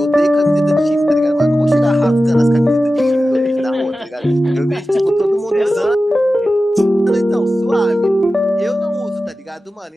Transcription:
Already playing: D4 D5
0.14 D4 D5
0.46 D#3 G3 D4
0.71 D5
0.77 D#4 D#5
1.08 D4 D5
1.40 C3 A#3 D#4 D#5
1.72 D4 D5
2.03 A#3 A#4
2.35 C3 A#3 D#4 A#4
2.67 D4 D5
2.98 C4 C5
4.24 D3 C4 F4
4.89 G4
5.09 G#4
5.20 G4
5.51 G#4
5.71 A#4
5.84 G#4
6.11 C5 D5
6.35 A#4
6.46 G#4
6.77 G3 A#3 F4 G4
7.09 A#4
7.72 A#4
8.04 G4
8.23 F4
8.35 D5

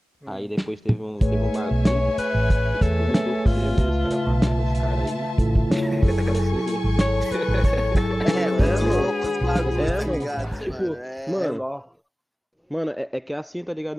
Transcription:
0.57 snare
0.89 mid tom
1.21 A1 A3 G#4 B4 C#5 E5 G#5, kick, closed hi-hat
1.54 closed hi-hat
1.71 B1
1.85 C#5, snare, closed hi-hat
2.18 B4, muted fingered electric bass stroke, closed hi-hat
2.34 A1
2.50 kick, closed hi-hat
2.81 E2 A3 G#4 A4 B4 C#5, kick, closed hi-hat
3.13 A3 B4 E5 G#5, snare, closed hi-hat
3.46 G#1 F4, kick, open hi-hat
3.77 C#2 C#3 A3 F4 B4 E5 A5, kick, closed hi-hat
4.10 muted fingered electric bass stroke, closed hi-hat
4.27 B1
4.42 snare, closed hi-hat
4.75 closed hi-hat
5.07 closed hi-hat
5.38 A1 C#3 A3 E4 F4 A4, kick, closed hi-hat
5.55 kick
5.70 C#3 A3 E4 F4 C#5, snare, closed hi-hat
6.02 F#1 F#3 E4 G#4 A4 G#5 C#6, kick, open hi-hat
6.35 closed hi-hat
6.68 closed hi-hat
6.84 G#1
6.99 C#5, snare, closed hi-hat
7.31 B4, muted fingered electric bass stroke, closed hi-hat
7.48 A1
7.64 C#5, kick, closed hi-hat
7.94 G#1 F#3 E4 G#4 A4, kick, closed hi-hat
8.26 F#3 E4 B4 G#5, snare, closed hi-hat
8.59 G#1 G#3 D4 F#4 G#4 B4 C#5 F#5 B5, kick, open hi-hat
8.92 closed hi-hat
9.24 muted fingered electric bass stroke, closed hi-hat
9.41 B1
9.56 snare, closed hi-hat
9.88 kick, closed hi-hat
10.20 closed hi-hat
10.37 A1, snare
10.51 G#3 D4 F#4 B4 C#5, kick, closed hi-hat
10.69 E1, kick
10.84 F#1 G#3 D4 F#4 B4 C#5, snare
11.16 G#1, mid tom
11.33 B1, floor tom

